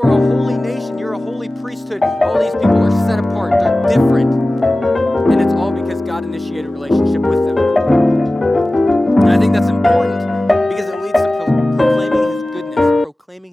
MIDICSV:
0, 0, Header, 1, 2, 480
1, 0, Start_track
1, 0, Tempo, 652174
1, 43, Time_signature, 4, 2, 24, 8
1, 9600, End_track
2, 0, Start_track
2, 0, Title_t, "Upright piano"
2, 0, Program_c, 0, 0
2, 19, Note_on_c, 0, 48, 65
2, 30, Note_on_c, 0, 58, 54
2, 40, Note_on_c, 0, 62, 55
2, 48, Note_on_c, 0, 63, 59
2, 60, Note_on_c, 0, 67, 72
2, 1483, Note_on_c, 0, 79, 56
2, 1487, Note_on_c, 0, 75, 45
2, 1617, Note_off_c, 0, 75, 0
2, 1618, Note_off_c, 0, 79, 0
2, 1628, Note_on_c, 0, 75, 62
2, 1630, Note_on_c, 0, 72, 47
2, 1720, Note_off_c, 0, 75, 0
2, 1721, Note_off_c, 0, 72, 0
2, 1724, Note_on_c, 0, 74, 58
2, 1728, Note_on_c, 0, 70, 50
2, 1859, Note_off_c, 0, 74, 0
2, 1861, Note_off_c, 0, 70, 0
2, 1867, Note_on_c, 0, 72, 46
2, 1870, Note_on_c, 0, 69, 41
2, 1922, Note_off_c, 0, 48, 0
2, 1927, Note_off_c, 0, 58, 0
2, 1932, Note_off_c, 0, 62, 0
2, 1936, Note_off_c, 0, 63, 0
2, 1939, Note_on_c, 0, 43, 66
2, 1942, Note_off_c, 0, 67, 0
2, 1951, Note_on_c, 0, 58, 57
2, 1961, Note_on_c, 0, 62, 55
2, 1970, Note_off_c, 0, 69, 0
2, 1971, Note_on_c, 0, 65, 63
2, 1981, Note_on_c, 0, 69, 68
2, 2094, Note_off_c, 0, 72, 0
2, 2443, Note_off_c, 0, 69, 0
2, 2584, Note_on_c, 0, 77, 57
2, 2589, Note_on_c, 0, 74, 45
2, 2677, Note_off_c, 0, 77, 0
2, 2680, Note_off_c, 0, 74, 0
2, 2686, Note_on_c, 0, 76, 57
2, 2691, Note_on_c, 0, 72, 52
2, 2820, Note_off_c, 0, 76, 0
2, 2822, Note_off_c, 0, 72, 0
2, 2825, Note_on_c, 0, 74, 57
2, 2831, Note_on_c, 0, 70, 50
2, 2892, Note_off_c, 0, 43, 0
2, 2898, Note_off_c, 0, 58, 0
2, 2903, Note_off_c, 0, 62, 0
2, 2904, Note_on_c, 0, 48, 64
2, 2908, Note_off_c, 0, 65, 0
2, 2914, Note_on_c, 0, 58, 64
2, 2923, Note_on_c, 0, 61, 57
2, 2933, Note_on_c, 0, 64, 59
2, 2942, Note_on_c, 0, 67, 64
2, 3053, Note_off_c, 0, 74, 0
2, 3056, Note_off_c, 0, 70, 0
2, 3401, Note_on_c, 0, 76, 55
2, 3403, Note_off_c, 0, 67, 0
2, 3406, Note_on_c, 0, 73, 46
2, 3537, Note_off_c, 0, 73, 0
2, 3537, Note_off_c, 0, 76, 0
2, 3548, Note_on_c, 0, 73, 63
2, 3551, Note_on_c, 0, 70, 56
2, 3639, Note_off_c, 0, 73, 0
2, 3641, Note_off_c, 0, 70, 0
2, 3644, Note_on_c, 0, 72, 65
2, 3779, Note_off_c, 0, 72, 0
2, 3783, Note_on_c, 0, 70, 48
2, 3787, Note_on_c, 0, 67, 45
2, 3854, Note_off_c, 0, 48, 0
2, 3859, Note_off_c, 0, 58, 0
2, 3864, Note_off_c, 0, 61, 0
2, 3865, Note_on_c, 0, 41, 68
2, 3869, Note_off_c, 0, 64, 0
2, 3875, Note_on_c, 0, 56, 58
2, 3885, Note_on_c, 0, 60, 59
2, 3890, Note_off_c, 0, 67, 0
2, 3894, Note_on_c, 0, 63, 64
2, 3902, Note_on_c, 0, 67, 77
2, 4012, Note_off_c, 0, 70, 0
2, 5050, Note_off_c, 0, 41, 0
2, 5055, Note_off_c, 0, 56, 0
2, 5060, Note_off_c, 0, 60, 0
2, 5064, Note_off_c, 0, 63, 0
2, 5068, Note_off_c, 0, 67, 0
2, 5074, Note_on_c, 0, 41, 46
2, 5079, Note_on_c, 0, 56, 41
2, 5083, Note_on_c, 0, 60, 43
2, 5087, Note_on_c, 0, 63, 42
2, 5094, Note_on_c, 0, 67, 41
2, 5140, Note_on_c, 0, 68, 53
2, 5145, Note_off_c, 0, 67, 0
2, 5323, Note_on_c, 0, 70, 59
2, 5328, Note_on_c, 0, 67, 48
2, 5352, Note_off_c, 0, 68, 0
2, 5551, Note_off_c, 0, 70, 0
2, 5553, Note_off_c, 0, 67, 0
2, 5568, Note_on_c, 0, 72, 69
2, 5574, Note_on_c, 0, 68, 55
2, 5701, Note_off_c, 0, 72, 0
2, 5704, Note_off_c, 0, 68, 0
2, 5710, Note_on_c, 0, 75, 53
2, 5714, Note_on_c, 0, 72, 45
2, 5788, Note_on_c, 0, 50, 67
2, 5795, Note_on_c, 0, 57, 57
2, 5796, Note_off_c, 0, 60, 0
2, 5798, Note_off_c, 0, 41, 0
2, 5801, Note_off_c, 0, 56, 0
2, 5805, Note_off_c, 0, 63, 0
2, 5807, Note_on_c, 0, 60, 63
2, 5816, Note_on_c, 0, 64, 63
2, 5826, Note_on_c, 0, 65, 75
2, 5936, Note_off_c, 0, 75, 0
2, 5938, Note_off_c, 0, 72, 0
2, 6040, Note_off_c, 0, 60, 0
2, 6045, Note_off_c, 0, 64, 0
2, 6050, Note_off_c, 0, 65, 0
2, 6190, Note_on_c, 0, 71, 56
2, 6194, Note_on_c, 0, 67, 52
2, 6280, Note_off_c, 0, 71, 0
2, 6283, Note_off_c, 0, 67, 0
2, 6289, Note_on_c, 0, 69, 58
2, 6292, Note_on_c, 0, 65, 55
2, 6422, Note_off_c, 0, 69, 0
2, 6423, Note_off_c, 0, 65, 0
2, 6427, Note_on_c, 0, 67, 66
2, 6433, Note_on_c, 0, 64, 56
2, 6519, Note_off_c, 0, 67, 0
2, 6522, Note_off_c, 0, 64, 0
2, 6531, Note_on_c, 0, 65, 63
2, 6535, Note_on_c, 0, 62, 47
2, 6659, Note_off_c, 0, 62, 0
2, 6662, Note_off_c, 0, 65, 0
2, 6670, Note_on_c, 0, 62, 51
2, 6674, Note_on_c, 0, 59, 45
2, 6736, Note_off_c, 0, 50, 0
2, 6740, Note_off_c, 0, 57, 0
2, 6746, Note_on_c, 0, 43, 67
2, 6756, Note_off_c, 0, 59, 0
2, 6758, Note_on_c, 0, 57, 63
2, 6765, Note_off_c, 0, 62, 0
2, 6767, Note_on_c, 0, 59, 56
2, 6776, Note_on_c, 0, 62, 59
2, 6786, Note_on_c, 0, 65, 72
2, 7245, Note_on_c, 0, 77, 88
2, 7251, Note_on_c, 0, 71, 74
2, 7695, Note_off_c, 0, 43, 0
2, 7698, Note_off_c, 0, 71, 0
2, 7701, Note_off_c, 0, 57, 0
2, 7706, Note_off_c, 0, 59, 0
2, 7711, Note_off_c, 0, 62, 0
2, 7715, Note_off_c, 0, 65, 0
2, 7724, Note_on_c, 0, 75, 90
2, 7731, Note_on_c, 0, 67, 76
2, 7739, Note_off_c, 0, 77, 0
2, 8178, Note_off_c, 0, 67, 0
2, 8191, Note_off_c, 0, 75, 0
2, 8202, Note_on_c, 0, 75, 83
2, 8211, Note_on_c, 0, 67, 72
2, 8440, Note_on_c, 0, 48, 51
2, 8443, Note_on_c, 0, 51, 41
2, 8450, Note_on_c, 0, 58, 60
2, 8657, Note_off_c, 0, 67, 0
2, 8680, Note_on_c, 0, 72, 84
2, 8687, Note_on_c, 0, 63, 68
2, 8697, Note_off_c, 0, 75, 0
2, 8778, Note_off_c, 0, 48, 0
2, 8779, Note_off_c, 0, 51, 0
2, 8783, Note_off_c, 0, 58, 0
2, 8905, Note_off_c, 0, 72, 0
2, 8908, Note_off_c, 0, 63, 0
2, 8916, Note_on_c, 0, 72, 74
2, 8926, Note_on_c, 0, 63, 58
2, 9375, Note_off_c, 0, 63, 0
2, 9396, Note_on_c, 0, 70, 89
2, 9408, Note_on_c, 0, 62, 67
2, 9414, Note_off_c, 0, 72, 0
2, 9600, Note_off_c, 0, 62, 0
2, 9600, Note_off_c, 0, 70, 0
2, 9600, End_track
0, 0, End_of_file